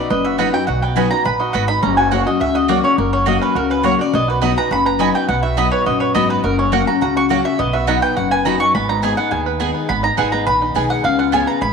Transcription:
Already playing: D#4 F#4 D5
0.10 F#1 F#2 B4 D#5
0.25 F#4 E5
0.38 F#3 B3 D#4 F#4 B4 D#5 F#5 B5
0.53 D#4 F#4 G5
0.67 B1 B2 F#4 F#5
0.82 B3 G5
0.96 F#3 B3 D#4 F#4 B4 D#5 G#5 B5
1.10 D#4 F#4 A#5
1.25 A#1 A#2 B4 B5
1.40 F#4 D#5
1.53 G#1 G#2 B3 F#4 B4 D#5 F#5 B5
1.68 D#4 B5
1.82 F#1 F#2 C#4 A#5
1.97 F#4 G#5
2.11 F#3 A#3 C#4 F#4 C#5 F#5
2.26 C#4 F#4 D#5
2.40 C#2 C#3 F#4 E5
2.55 F#4 D#5
2.68 F#3 A#3 C#4 F#4 C#5 D5 F#5
2.83 C#4 F#4 C#5
2.98 F#1 F#2 F#4 A#4
3.13 C#4 C#5
3.26 F#3 A#3 C#4 F#4 C#5 D#5 F#5
3.42 C#4 B4
3.55 C#2 C#3 F#4 A#4
3.70 C#4 B4
3.83 F#3 A#3 C#4 F#4 C#5 F#5
3.99 C#4 F#4 D5
4.13 B1 B2 B3 D#5
4.28 F#4 B4
4.42 F#3 B3 D#4 F#4 D#5 B5
4.56 D#4 F#4 B4 A#5
4.71 F#1 F#2 F#4 B5
4.86 B4 A#5
4.99 F#3 B3 D#4 F#4 D#5 G#5 B5
5.14 B3 D#4 F#4 G5
5.29 B1 B2 B3 F#5
5.43 F#4 E5
5.57 F#3 B3 D#4 F#4 D#5 B5
5.71 B4 C#5
5.86 A#1 F#2 F#4 D#5
6.00 B4 C#5
6.15 G#1 F#3 B3 D#4 F#4 D#5 B5
6.30 B3 B4
6.44 F#1 F#2 F#4 A#4
6.59 C#4 C#5
6.72 F#3 A#3 C#4 F#4 C#5 F#5
6.87 C#4 F#4 A#5
7.01 C#2 C#3 F#4 A#5
7.17 F#4 C#6
7.29 F#3 A#3 C#4 F#4 C#5 F#5
7.44 C#4 F#4 E5
7.59 B1 B2 B3 D#5
7.73 F#4 E5
7.87 F#3 B3 D#4 F#4 D#5 F#5 B5
8.02 B4 G5
8.17 F#1 F#2 F#4 F#5
8.31 B4 G#5
8.45 F#3 B3 D#4 F#4 D#5 A#5 B5
8.60 B3 D#4 F#4 C#6
8.75 G#1 G#2 B3 B5
8.89 D#4 A#5
9.02 G#3 B3 D#4 G#4 D#5 G#5
9.17 B3 D#4 G#4 F#5
9.31 D#2 D#3 G#4 G#5
9.46 B4
9.60 G#3 B3 D#4 G#4 D#5 G#5
9.74 B3
9.89 G#1 G#2 B3 B5
10.03 D#4 A#5
10.17 G#1 G#3 B3 D#4 G#4 B4 D#5 F#5 G#5
10.32 B3 D#4 G#4 A#5
10.47 A#1 D#3 B4 B5
10.62 D#4
10.75 B1 G#3 B3 D#4 G#4 B4 D#5 G#5
10.90 G#4 F#5
11.04 C#2 C#3 B3 F5
11.19 F4 F#5
11.32 F3 G#3 B3 F4 G#4 C#5 G#5
11.47 B3 G#4 A#5
11.61 G#1 G#2 G#4 B5

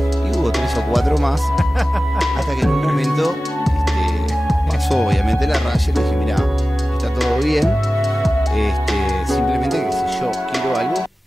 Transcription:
Already playing: C#2 C#3 B3 C#4 E4 G#4 B4 E5
0.12 closed hi-hat
0.33 closed hi-hat
0.54 G#5, snare, closed hi-hat
0.75 closed hi-hat
0.95 C#2 F#5, kick, closed hi-hat
1.17 closed hi-hat
1.37 B5, closed hi-hat
1.58 C#2, kick, closed hi-hat
1.79 B5, closed hi-hat
2.21 snare, closed hi-hat
2.42 closed hi-hat
2.62 D3 A3 B3 C#4 F#4 A4 C#5 C#6, kick, closed hi-hat
3.04 C#6, closed hi-hat
3.25 closed hi-hat
3.45 A5, closed hi-hat
3.66 D2, kick, closed hi-hat
3.87 snare, closed hi-hat
4.08 closed hi-hat
4.28 G#5, closed hi-hat
4.50 D2, kick, closed hi-hat
4.71 F#5, closed hi-hat
4.91 F#2, closed hi-hat
5.12 D2, kick, closed hi-hat
5.33 kick
5.54 snare, closed hi-hat
5.75 D2, kick, closed hi-hat
5.95 D3 B3 F#4 A4 C#5, closed hi-hat
6.37 C#2 C#3 B3 F#4 G#4 C#5, kick, closed hi-hat
6.58 closed hi-hat
6.79 closed hi-hat
7.00 closed hi-hat
7.21 F#5, snare, closed hi-hat
7.42 closed hi-hat
7.62 G#2 E5, kick, closed hi-hat
7.83 closed hi-hat
8.04 closed hi-hat
8.25 C#2, kick, closed hi-hat
8.46 G#5, closed hi-hat
8.88 G#5, snare, closed hi-hat
9.09 closed hi-hat
9.28 C#3 B3 F#4 G#4 C#5 F#5, closed hi-hat
9.65 F5
9.70 F#3 A3 C#4 E4 G#4 A4 E5 F#5, closed hi-hat
9.92 closed hi-hat
10.12 closed hi-hat
10.33 closed hi-hat
10.54 snare, closed hi-hat
10.75 closed hi-hat
10.96 closed hi-hat

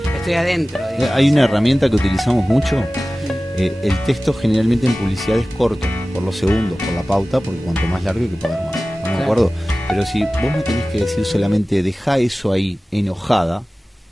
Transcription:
Already playing: A#4
0.04 F#1 F#2 E3 F#3 A#3 C#4 E4 A#4, kick, ride
0.37 ride
0.69 ride
0.75 E5
1.00 F#2 A#3 C#4, snare, ride
1.05 E3
1.33 F#2 E3 A#3, ride
1.37 C#4
1.65 F#1 D5, ride
1.97 C#2 F#2 E3 A#3 C#4, kick, ride
2.19 F#5
2.30 ride
2.50 E5
2.62 F#2 E3 A#3, kick, ride
2.67 C#4
2.82 C#5
2.94 F#1 E3 A#3 C#4, snare, ride
3.26 C#5, ride
3.58 F#2, ride
3.90 B1 B2 F#3 A3 B3 D4 F#4 A4, kick, ride
4.22 ride
4.54 ride
4.86 B2 D4 F#4, snare, ride
4.91 A3
5.17 B2 A3 D4 F#4, ride
5.51 B1, ride
5.82 F#2 B2 A3 D4 F#4, kick, ride
6.15 ride
6.47 B2 A3 D4 F#4, kick, ride
6.80 B1 A3 D4 F#4, snare, ride
7.12 ride
7.44 B2, ride
7.76 E2 E3 F#3 G#3 D4 E4 F#4 G#4, kick, ride
8.09 ride
8.41 E5, ride
8.73 E3 D4 F#4, snare, ride
8.77 G#3
9.05 E3 G#3 D4 F#4, ride
9.37 E2 D5, ride
9.69 B1 E3 G#3 D4 F#4, kick, ride
9.90 F#5
10.01 ride
10.21 E5
10.34 E3 G#3 D4, kick, ride
10.39 F#4
10.54 C#5
10.66 E2 G#3 D4 F#4, snare, ride
10.98 B4, ride
11.30 E3, ride

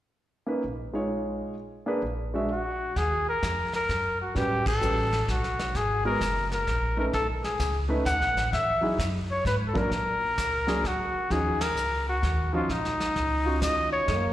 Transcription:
0.46 A#3 C#4 D#4 B4
0.64 A#1
0.93 G#3 D#4 F4 C#5
1.86 A#3 D4 G#4 B4
2.02 A#1
2.34 G#3 D4 F#4 E5
2.51 F#4
2.96 D#2 G#4, brush sweep, kick, snare
3.29 A#4
3.42 F2, kick, snare, hi-hat pedal
3.73 A#4, snare
3.89 F#2, kick, snare
4.21 F#4
4.35 A2 G3 C#4 F#4 G4 B4, brush sweep, kick, snare
4.66 A4, kick, ride
4.80 A1 G3 C#4 F#4 B4, hi-hat pedal
5.13 snare
5.28 B1 F#4, kick, snare
5.44 snare
5.59 snare
5.75 G#1 G#4, brush sweep, kick, snare
6.05 G#3 B3 F#4 A#4
6.21 F#1, kick, snare, hi-hat pedal
6.52 A#4, snare
6.67 A#1, kick, snare
6.97 A3 C#4 D#4 A#4 B4
7.13 B1 A4, brush sweep, kick, snare
7.44 G#4, snare
7.59 C#2, kick, snare, hi-hat pedal
7.89 A3 C#4 D#4 B4
8.06 D#2 F#5, kick, snare, hi-hat pedal
8.20 B1, snare
8.35 A1, snare
8.52 E2 E5, brush sweep, kick, snare
8.81 F#3 D#4 E4 G#4
8.98 F#2, kick, snare, hi-hat pedal
9.31 C#5
9.45 G#2 B4, kick, snare
9.67 A4
9.74 F#3 A#3 D4 A#4, kick
9.78 A#4
9.91 A#2, brush sweep, kick, snare
10.37 C#2, kick, snare, hi-hat pedal
10.67 F#3 A#3 D4 G#4, snare
10.84 D2 F#4, kick, snare
11.14 muted upright bass stroke
11.30 D#2 F3 C#4 D#4 F#4 G#4, brush sweep, kick, snare
11.61 A#4, snare, ride
11.75 C#2, hi-hat pedal
12.09 F#4
12.23 D#2, kick, snare
12.53 F3 C#4 D#4 F4 F#4
12.69 A#1 D#4, brush sweep, kick, snare
12.85 snare
13.00 snare
13.15 C#2, kick, snare
13.45 C#4 D#4 F4 F#4
13.62 D#2 D#5, kick, snare, hi-hat pedal
13.92 C#5
14.08 F#2 A#3, brush sweep, kick, snare

